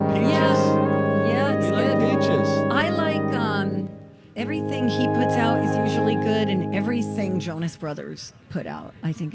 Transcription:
0.00 3.79 G#2 medium
0.00 1.43 D#3 loud
0.00 1.47 G3 loud
0.00 1.43 C#4 loud
0.28 0.87 C5 loud
0.85 1.49 C#5 loud
1.47 2.66 D#3 loud
1.47 2.80 G3 loud
1.47 2.80 C#4 loud
1.47 2.14 D#5 loud
2.12 2.84 C#5 loud
2.82 3.81 D#3 medium
2.82 3.81 G3 medium
2.82 3.82 C#4 medium
2.82 3.60 D#5 loud
4.38 7.40 G#2 medium
4.38 7.41 D#3 medium
4.38 7.40 G#3 medium
4.38 7.41 C4 loud
4.38 7.40 G#5 loud

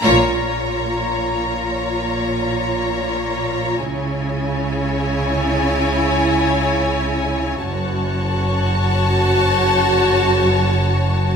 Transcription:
0.02 3.79 A#1 medium
0.02 3.77 A#2 medium
0.02 3.78 F4 medium
0.02 3.78 C#5 medium
0.02 3.77 A#5 medium
3.82 7.61 C#2 medium
3.82 7.61 C#3 medium
3.82 7.57 E4 medium
3.82 7.57 C#5 medium
3.82 7.57 G#5 medium
7.60 11.36 F#1 medium
7.60 11.36 F#2 medium
7.60 11.36 F#4 medium
7.60 11.36 C#5 medium
7.60 11.36 A5 medium
7.60 11.04 C#6 medium
7.60 9.71 F#6 medium
9.71 10.41 G6 medium

